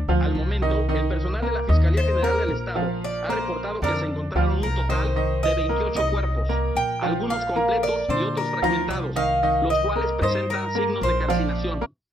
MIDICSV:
0, 0, Header, 1, 4, 480
1, 0, Start_track
1, 0, Key_signature, -3, "minor"
1, 0, Tempo, 533333
1, 797, Time_signature, 4, 2, 24, 8
1, 10678, End_track
2, 0, Start_track
2, 0, Title_t, "Cuban tres"
2, 0, Program_c, 0, 25
2, 1775, Note_on_c, 0, 72, 95
2, 2000, Note_off_c, 0, 72, 0
2, 2015, Note_on_c, 0, 70, 93
2, 2691, Note_off_c, 0, 70, 0
2, 2740, Note_on_c, 0, 74, 100
2, 2962, Note_off_c, 0, 74, 0
2, 2970, Note_on_c, 0, 72, 85
2, 3411, Note_off_c, 0, 72, 0
2, 3453, Note_on_c, 0, 70, 91
2, 3593, Note_off_c, 0, 70, 0
2, 4168, Note_on_c, 0, 70, 92
2, 4387, Note_off_c, 0, 70, 0
2, 4408, Note_on_c, 0, 72, 100
2, 4850, Note_off_c, 0, 72, 0
2, 4887, Note_on_c, 0, 75, 94
2, 5330, Note_off_c, 0, 75, 0
2, 5369, Note_on_c, 0, 75, 103
2, 6085, Note_off_c, 0, 75, 0
2, 6089, Note_on_c, 0, 79, 109
2, 6530, Note_off_c, 0, 79, 0
2, 6572, Note_on_c, 0, 77, 102
2, 7044, Note_off_c, 0, 77, 0
2, 7048, Note_on_c, 0, 74, 101
2, 7290, Note_off_c, 0, 74, 0
2, 7290, Note_on_c, 0, 72, 85
2, 7531, Note_off_c, 0, 72, 0
2, 7536, Note_on_c, 0, 70, 89
2, 7764, Note_off_c, 0, 70, 0
2, 7774, Note_on_c, 0, 70, 89
2, 7990, Note_off_c, 0, 70, 0
2, 8015, Note_on_c, 0, 74, 98
2, 8077, Note_off_c, 0, 74, 0
2, 8248, Note_on_c, 0, 77, 98
2, 8727, Note_off_c, 0, 77, 0
2, 8731, Note_on_c, 0, 75, 91
2, 9210, Note_on_c, 0, 72, 89
2, 9217, Note_off_c, 0, 75, 0
2, 9426, Note_off_c, 0, 72, 0
2, 9451, Note_on_c, 0, 70, 90
2, 9889, Note_off_c, 0, 70, 0
2, 9930, Note_on_c, 0, 72, 98
2, 10168, Note_off_c, 0, 72, 0
2, 10169, Note_on_c, 0, 74, 87
2, 10678, Note_off_c, 0, 74, 0
2, 10678, End_track
3, 0, Start_track
3, 0, Title_t, "Grand piano"
3, 0, Program_c, 1, 0
3, 77, Note_on_c, 1, 53, 84
3, 80, Note_on_c, 1, 65, 78
3, 82, Note_on_c, 1, 77, 72
3, 471, Note_off_c, 1, 53, 0
3, 473, Note_off_c, 1, 65, 0
3, 474, Note_off_c, 1, 77, 0
3, 556, Note_on_c, 1, 51, 84
3, 558, Note_on_c, 1, 63, 86
3, 561, Note_on_c, 1, 75, 84
3, 753, Note_off_c, 1, 51, 0
3, 754, Note_off_c, 1, 63, 0
3, 756, Note_off_c, 1, 75, 0
3, 796, Note_on_c, 1, 51, 84
3, 798, Note_on_c, 1, 63, 87
3, 801, Note_on_c, 1, 75, 76
3, 1190, Note_off_c, 1, 51, 0
3, 1191, Note_off_c, 1, 63, 0
3, 1193, Note_off_c, 1, 75, 0
3, 1278, Note_on_c, 1, 58, 74
3, 1281, Note_on_c, 1, 70, 70
3, 1284, Note_on_c, 1, 82, 71
3, 1475, Note_off_c, 1, 58, 0
3, 1476, Note_off_c, 1, 70, 0
3, 1478, Note_off_c, 1, 82, 0
3, 1519, Note_on_c, 1, 63, 72
3, 1523, Note_on_c, 1, 75, 77
3, 1525, Note_on_c, 1, 87, 78
3, 1912, Note_off_c, 1, 63, 0
3, 1914, Note_off_c, 1, 75, 0
3, 1916, Note_off_c, 1, 87, 0
3, 2000, Note_on_c, 1, 58, 75
3, 2003, Note_on_c, 1, 70, 76
3, 2006, Note_on_c, 1, 82, 77
3, 2393, Note_off_c, 1, 58, 0
3, 2395, Note_off_c, 1, 70, 0
3, 2396, Note_off_c, 1, 82, 0
3, 2480, Note_on_c, 1, 53, 77
3, 2481, Note_on_c, 1, 65, 72
3, 2484, Note_on_c, 1, 77, 71
3, 2873, Note_off_c, 1, 53, 0
3, 2874, Note_off_c, 1, 65, 0
3, 2875, Note_off_c, 1, 77, 0
3, 2959, Note_on_c, 1, 58, 79
3, 2962, Note_on_c, 1, 70, 87
3, 2964, Note_on_c, 1, 82, 83
3, 3353, Note_off_c, 1, 58, 0
3, 3354, Note_off_c, 1, 70, 0
3, 3356, Note_off_c, 1, 82, 0
3, 3439, Note_on_c, 1, 50, 82
3, 3442, Note_on_c, 1, 62, 90
3, 3444, Note_on_c, 1, 74, 90
3, 3832, Note_off_c, 1, 50, 0
3, 3834, Note_off_c, 1, 62, 0
3, 3836, Note_off_c, 1, 74, 0
3, 3919, Note_on_c, 1, 53, 69
3, 3921, Note_on_c, 1, 65, 83
3, 3924, Note_on_c, 1, 77, 76
3, 4312, Note_off_c, 1, 53, 0
3, 4314, Note_off_c, 1, 65, 0
3, 4316, Note_off_c, 1, 77, 0
3, 4399, Note_on_c, 1, 51, 78
3, 4401, Note_on_c, 1, 63, 76
3, 4405, Note_on_c, 1, 75, 85
3, 4596, Note_off_c, 1, 51, 0
3, 4597, Note_off_c, 1, 63, 0
3, 4599, Note_off_c, 1, 75, 0
3, 4641, Note_on_c, 1, 51, 82
3, 4644, Note_on_c, 1, 63, 77
3, 4647, Note_on_c, 1, 75, 81
3, 5034, Note_off_c, 1, 51, 0
3, 5036, Note_off_c, 1, 63, 0
3, 5037, Note_off_c, 1, 75, 0
3, 5122, Note_on_c, 1, 58, 73
3, 5124, Note_on_c, 1, 70, 72
3, 5127, Note_on_c, 1, 82, 69
3, 5317, Note_off_c, 1, 58, 0
3, 5319, Note_off_c, 1, 70, 0
3, 5320, Note_off_c, 1, 82, 0
3, 5362, Note_on_c, 1, 63, 74
3, 5364, Note_on_c, 1, 75, 77
3, 5367, Note_on_c, 1, 87, 77
3, 5754, Note_off_c, 1, 63, 0
3, 5756, Note_off_c, 1, 75, 0
3, 5757, Note_off_c, 1, 87, 0
3, 5841, Note_on_c, 1, 58, 81
3, 5844, Note_on_c, 1, 70, 76
3, 5847, Note_on_c, 1, 82, 79
3, 6234, Note_off_c, 1, 58, 0
3, 6235, Note_off_c, 1, 70, 0
3, 6237, Note_off_c, 1, 82, 0
3, 6321, Note_on_c, 1, 53, 73
3, 6322, Note_on_c, 1, 65, 78
3, 6326, Note_on_c, 1, 77, 71
3, 6713, Note_off_c, 1, 53, 0
3, 6714, Note_off_c, 1, 65, 0
3, 6717, Note_off_c, 1, 77, 0
3, 6800, Note_on_c, 1, 58, 78
3, 6803, Note_on_c, 1, 70, 82
3, 6806, Note_on_c, 1, 82, 82
3, 7193, Note_off_c, 1, 58, 0
3, 7194, Note_off_c, 1, 70, 0
3, 7196, Note_off_c, 1, 82, 0
3, 7280, Note_on_c, 1, 50, 84
3, 7282, Note_on_c, 1, 62, 81
3, 7285, Note_on_c, 1, 74, 92
3, 7672, Note_off_c, 1, 50, 0
3, 7674, Note_off_c, 1, 62, 0
3, 7676, Note_off_c, 1, 74, 0
3, 7759, Note_on_c, 1, 53, 74
3, 7763, Note_on_c, 1, 65, 83
3, 7765, Note_on_c, 1, 77, 79
3, 8152, Note_off_c, 1, 53, 0
3, 8154, Note_off_c, 1, 65, 0
3, 8155, Note_off_c, 1, 77, 0
3, 8240, Note_on_c, 1, 51, 84
3, 8243, Note_on_c, 1, 63, 81
3, 8245, Note_on_c, 1, 75, 83
3, 8436, Note_off_c, 1, 51, 0
3, 8438, Note_off_c, 1, 63, 0
3, 8439, Note_off_c, 1, 75, 0
3, 8481, Note_on_c, 1, 51, 82
3, 8485, Note_on_c, 1, 63, 86
3, 8487, Note_on_c, 1, 75, 78
3, 8873, Note_off_c, 1, 51, 0
3, 8875, Note_off_c, 1, 63, 0
3, 8876, Note_off_c, 1, 75, 0
3, 8958, Note_on_c, 1, 58, 66
3, 8960, Note_on_c, 1, 70, 69
3, 8964, Note_on_c, 1, 82, 75
3, 9154, Note_off_c, 1, 58, 0
3, 9155, Note_off_c, 1, 70, 0
3, 9157, Note_off_c, 1, 82, 0
3, 9195, Note_on_c, 1, 63, 73
3, 9199, Note_on_c, 1, 75, 82
3, 9201, Note_on_c, 1, 87, 84
3, 9588, Note_off_c, 1, 63, 0
3, 9591, Note_off_c, 1, 75, 0
3, 9592, Note_off_c, 1, 87, 0
3, 9674, Note_on_c, 1, 58, 85
3, 9676, Note_on_c, 1, 70, 77
3, 9678, Note_on_c, 1, 82, 79
3, 10067, Note_off_c, 1, 58, 0
3, 10068, Note_off_c, 1, 70, 0
3, 10070, Note_off_c, 1, 82, 0
3, 10155, Note_on_c, 1, 53, 82
3, 10157, Note_on_c, 1, 65, 73
3, 10161, Note_on_c, 1, 77, 73
3, 10547, Note_off_c, 1, 53, 0
3, 10548, Note_off_c, 1, 65, 0
3, 10550, Note_off_c, 1, 77, 0
3, 10631, Note_on_c, 1, 58, 87
3, 10634, Note_on_c, 1, 70, 90
3, 10637, Note_on_c, 1, 82, 75
3, 10678, Note_off_c, 1, 58, 0
3, 10678, Note_off_c, 1, 70, 0
3, 10678, Note_off_c, 1, 82, 0
3, 10678, End_track
4, 0, Start_track
4, 0, Title_t, "Upright bass"
4, 0, Program_c, 2, 32
4, 73, Note_on_c, 2, 38, 71
4, 298, Note_off_c, 2, 38, 0
4, 315, Note_on_c, 2, 36, 96
4, 1457, Note_off_c, 2, 36, 0
4, 1517, Note_on_c, 2, 39, 101
4, 2202, Note_off_c, 2, 39, 0
4, 2236, Note_on_c, 2, 34, 103
4, 3378, Note_off_c, 2, 34, 0
4, 3437, Note_on_c, 2, 41, 105
4, 3884, Note_off_c, 2, 41, 0
4, 3916, Note_on_c, 2, 38, 73
4, 4140, Note_off_c, 2, 38, 0
4, 4158, Note_on_c, 2, 36, 93
4, 5298, Note_off_c, 2, 36, 0
4, 5357, Note_on_c, 2, 36, 107
4, 6042, Note_off_c, 2, 36, 0
4, 6078, Note_on_c, 2, 34, 91
4, 7218, Note_off_c, 2, 34, 0
4, 7277, Note_on_c, 2, 46, 91
4, 7724, Note_off_c, 2, 46, 0
4, 7756, Note_on_c, 2, 38, 76
4, 7980, Note_off_c, 2, 38, 0
4, 7996, Note_on_c, 2, 36, 96
4, 9135, Note_off_c, 2, 36, 0
4, 9193, Note_on_c, 2, 43, 100
4, 9877, Note_off_c, 2, 43, 0
4, 9913, Note_on_c, 2, 34, 107
4, 10678, Note_off_c, 2, 34, 0
4, 10678, End_track
0, 0, End_of_file